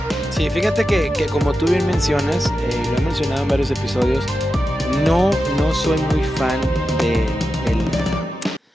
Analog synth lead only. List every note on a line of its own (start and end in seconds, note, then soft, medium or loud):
0.00 0.12 A#4 loud
0.10 0.38 C5 loud
0.36 1.16 D5 loud
1.15 1.66 A#4 loud
1.67 1.94 G4 loud
1.93 2.21 A4 loud
2.19 2.44 A#4 medium
2.45 2.69 A#4 loud
2.71 3.72 A#4 loud
4.02 4.29 A#4 loud
4.28 4.53 C5 loud
4.54 5.28 D5 loud
5.32 5.86 C5 loud
5.84 6.38 G4 loud
6.37 7.41 C5 loud
7.93 8.17 D5 loud